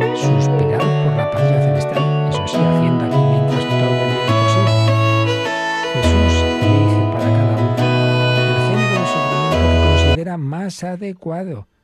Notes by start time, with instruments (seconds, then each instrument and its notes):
Already playing: bass clarinet B2
0.01 steel-string acoustic guitar B3 D#4 F#4, clean electric guitar B4
0.21 bass clarinet C#3, steel-string acoustic guitar F#3 B3 D#4 F#4
0.59 clean electric guitar A4
0.80 bass clarinet D3, steel-string acoustic guitar D3 A3 D4 F#4, clean electric guitar C#5
1.19 clean electric guitar D5
1.36 bass clarinet C#3, steel-string acoustic guitar D3 A3 D4 F#4
1.75 steel-string acoustic guitar A3 D4 F#4
1.94 steel-string acoustic guitar D3 A3 D4 F#4, bass clarinet D3, clean electric guitar C#5
2.35 clean electric guitar B4
2.53 steel-string acoustic guitar E2 B2 E3 G#3 B3 E4, bass clarinet E3
3.11 bass clarinet C#3, steel-string acoustic guitar E3 G#3 B3 E4
3.49 steel-string acoustic guitar E3 G#3 B3 E4, fiddle B4
3.70 bass clarinet B2, steel-string acoustic guitar E3 G#3 B3 E4
4.08 steel-string acoustic guitar E3 G#3 B3 E4
4.28 steel-string acoustic guitar A2 E3 A3 C#4 E4, bass clarinet A2, fiddle C#5
4.67 fiddle E5
4.86 steel-string acoustic guitar E3 A3 C#4 E4, fiddle C#5
5.26 fiddle B4
5.44 steel-string acoustic guitar E3 A3 C#4 E4, fiddle A4
5.83 fiddle B4
6.02 bass clarinet E2, steel-string acoustic guitar E2 B2 E3 G#3 B3 E4
6.61 bass clarinet G#2, steel-string acoustic guitar E3 G#3 B3 E4
7.19 bass clarinet A2, steel-string acoustic guitar E3 G#3 B3 E4
7.57 steel-string acoustic guitar E3 G#3 B3 E4
7.77 steel-string acoustic guitar B2 D#3 A3 B3 F#4, bass clarinet B2, fiddle B4
8.35 steel-string acoustic guitar D#3 A3 B3 F#4
8.73 steel-string acoustic guitar A3 B3 F#4, fiddle D#5
8.93 steel-string acoustic guitar D#3 A3 B3 F#4, fiddle C#5
9.31 steel-string acoustic guitar A3 B3 F#4
9.51 steel-string acoustic guitar E2 B2 E3 G#3 B3 E4, bass clarinet E2, fiddle B4
10.09 steel-string acoustic guitar E3 G#3 B3 E4